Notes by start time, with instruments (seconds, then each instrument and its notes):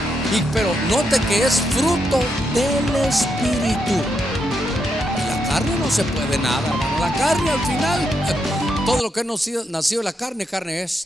Already playing: picked electric bass D#1, distorted electric guitar D#2, analog synth pad D3 F#3 A3 F#4 A4
0.24 picked electric bass G1, distorted electric guitar G2, snare, open hi-hat
0.40 picked electric bass D1, distorted electric guitar D2
0.57 picked electric bass F#1, distorted electric guitar F#2, kick, open hi-hat
0.72 picked electric bass D1, distorted electric guitar D2
0.88 picked electric bass A#1, distorted electric guitar A#2, kick, open hi-hat
1.04 picked electric bass D1, distorted electric guitar D2
1.22 picked electric bass A1, distorted electric guitar A2, kick, open hi-hat
1.38 picked electric bass D#1, distorted electric guitar D#2
1.57 snare
1.72 picked electric bass F#1, distorted electric guitar F#2, kick
1.88 mid tom
2.05 floor tom
2.20 picked electric bass D1, distorted electric guitar D2 A2 D3, kick, crash
2.37 picked electric bass D1, distorted electric guitar D2 A2 D3, kick, ride
2.44 distorted electric guitar D2 A2
2.51 picked electric bass D1, distorted electric guitar D2 A2, ride
2.55 distorted electric guitar D2 D3, snare
2.69 picked electric bass D1, distorted electric guitar D2 A2 D3, ride
2.78 distorted electric guitar D2 A2
2.87 picked electric bass D1, distorted electric guitar D2 A2 D3, lead electric guitar D5, kick, ride
2.96 lead electric guitar D#5
3.03 picked electric bass D1, distorted electric guitar D2 A2 D3, lead electric guitar F#5, kick, ride
3.12 distorted electric guitar D2 A2, lead electric guitar G5
3.19 picked electric bass C2, distorted electric guitar D2 A2 D3, lead electric guitar F#5, snare, ride
3.36 picked electric bass D2, distorted electric guitar D2 A2 D3, snare, ride
3.44 distorted electric guitar D2 A2, lead electric guitar D#5, kick
3.52 picked electric bass D1, distorted electric guitar D2 A2 D3, lead electric guitar D5, kick, ride
3.62 lead electric guitar D#5
3.67 picked electric bass D1, distorted electric guitar D3, lead electric guitar F#5, kick, ride
3.72 distorted electric guitar D2 A2, lead electric guitar G5
3.79 distorted electric guitar D2 A2, lead electric guitar F#5
3.86 picked electric bass D1, distorted electric guitar D2 A2 D3, snare, ride
3.99 distorted electric guitar D2 A2 D3, lead electric guitar D5
4.03 picked electric bass G1, ride
4.07 distorted electric guitar A2, lead electric guitar C5
4.12 distorted electric guitar D2, lead electric guitar C#5
4.19 picked electric bass F#1, distorted electric guitar F#2 C#3 F#3, kick, ride
4.25 lead electric guitar C5
4.32 picked electric bass F#1, distorted electric guitar F#2 C#3, lead electric guitar A#4, kick, ride
4.36 distorted electric guitar F#3
4.41 distorted electric guitar F#2 C#3, lead electric guitar A4
4.51 picked electric bass G1, distorted electric guitar G2 D3 G3, lead electric guitar G4, snare, ride
4.59 lead electric guitar A4
4.66 picked electric bass G1, distorted electric guitar G2 D3 G3, lead electric guitar A#4, snare, ride
4.74 distorted electric guitar G2 D3, lead electric guitar C5, kick
4.80 distorted electric guitar D2, lead electric guitar D5
4.84 picked electric bass D1, distorted electric guitar A2 D3, kick, ride
4.92 lead electric guitar D#5
4.99 picked electric bass D1, distorted electric guitar D2 A2 D3, lead electric guitar F#5, kick, ride
5.08 distorted electric guitar D2 A2, lead electric guitar G5
5.16 picked electric bass D1, distorted electric guitar D2 A2 D3, lead electric guitar F#5, snare, ride
5.33 picked electric bass D1, distorted electric guitar D2 A2 D3, ride
5.43 distorted electric guitar D2 A2
5.51 picked electric bass D1, distorted electric guitar D2 A2 D3, kick, ride
5.67 picked electric bass D1, distorted electric guitar D2 A2 D3, kick, ride
5.76 distorted electric guitar D2 A2
5.82 picked electric bass C2, distorted electric guitar D2 A2 D3, snare, ride
5.99 distorted electric guitar D2 A2 D3, picked electric bass D2, snare, ride
6.08 distorted electric guitar D2 A2, kick
6.16 picked electric bass D1, distorted electric guitar D2 A2 D3, kick, ride
6.32 picked electric bass D1, distorted electric guitar D2 A2 D3, kick, ride
6.41 distorted electric guitar D2 A2
6.49 picked electric bass D1, distorted electric guitar D2 A2 D3, snare, ride
6.65 picked electric bass D1, distorted electric guitar D2 A2 D3, ride
6.72 distorted electric guitar D2 A2, lead electric guitar C6
6.80 picked electric bass D#1, distorted electric guitar D#2 A#2 D#3, lead electric guitar A#5, kick, ride
6.96 picked electric bass F#1, distorted electric guitar D#2 A#2 D#3, kick, ride
7.05 distorted electric guitar D#2 A#2, lead electric guitar A5
7.13 picked electric bass G1, distorted electric guitar G2 D3 G3, lead electric guitar G5, snare, ride
7.23 lead electric guitar A5
7.29 picked electric bass G1, distorted electric guitar G2 D3 G3, lead electric guitar A#5, snare, ride
7.39 distorted electric guitar G2 D3, lead electric guitar C6, kick
7.46 picked electric bass G1, distorted electric guitar G2 D3 G3, analog synth pad D3 G3 B3 G4 B4, lead electric guitar B5, kick, crash
7.62 picked electric bass G1, distorted electric guitar G2 D3 G3, lead electric guitar A5, kick, ride
7.71 distorted electric guitar G2 D3, lead electric guitar F#5
7.79 picked electric bass G1, distorted electric guitar G2 D3 G3, lead electric guitar G5, snare, ride
7.88 lead electric guitar A5
7.93 picked electric bass G1, distorted electric guitar G2 D3 G3, lead electric guitar G5, ride
7.98 lead electric guitar F#5
8.02 distorted electric guitar G2 D3, lead electric guitar D#5
8.10 picked electric bass G1, distorted electric guitar G2 D3 G3, lead electric guitar D5, kick, ride
8.22 lead electric guitar G5
8.27 picked electric bass G1, distorted electric guitar G2 D3 G3, lead electric guitar D#5, kick, ride
8.35 distorted electric guitar G2 D3, lead electric guitar C#5
8.43 picked electric bass F#2, distorted electric guitar G2 D3 G3, lead electric guitar D5, snare, ride
8.51 lead electric guitar G5
8.60 picked electric bass G2, distorted electric guitar G2 D3 G3, lead electric guitar B5, ride
8.67 distorted electric guitar G2 D3, lead electric guitar D6, kick
8.74 picked electric bass G1, distorted electric guitar G2 D3, lead electric guitar B5, kick, ride
8.79 distorted electric guitar G3
8.88 lead electric guitar A5
8.93 picked electric bass G1, distorted electric guitar G2 D3 G3, lead electric guitar G5, kick, ride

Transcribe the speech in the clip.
Y pero note que es fruto del Espíritu. En la carne no se puede nada, hermano. La carne al final, todo lo que ha nacido, de la carne, carne es.